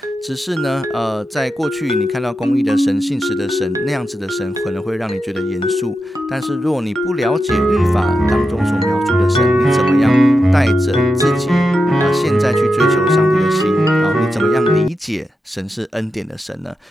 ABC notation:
X:1
M:7/8
L:1/16
Q:1/4=113
K:Dbmix
V:1 name="Clarinet"
z12 z2 | z12 z2 | z12 z2 | z12 z2 |
A2 F2 E2 F2 D2 E2 F2 | G6 z8 | A2 F2 E2 F2 A2 A2 G2- | G4 A2 B2 G2 A3 z |]
V:2 name="Marimba"
A4 F2 A4 B2 F2 | G4 D2 D4 F2 G2 | A4 F2 A4 B2 F2 | G4 E2 E4 F2 G2 |
A4 F2 A4 B2 F2 | G4 D2 D4 F2 G2 | A4 F2 A4 B2 F2 | G4 E2 E4 F2 G2 |]
V:3 name="Cello" clef=bass
z12 z2 | z12 z2 | z12 z2 | z12 z2 |
D,, z F,,2 z D,,3 A,,2 z2 G,, z | C, z D,2 z C,3 G,,2 z2 C, z | D, z F,2 z D,3 A,,2 z2 D, z | E, z G,2 z E,3 B,,2 z2 E, z |]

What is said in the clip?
只是呢，呃，在过去你看到公义的神、信实的神那样子的神，可能会让你觉得严肃。但是如果你不了解律法当中所描述的神，你怎么样带着自己呃现在去追求上帝的心啊？你怎么样理解神是恩典的神呢？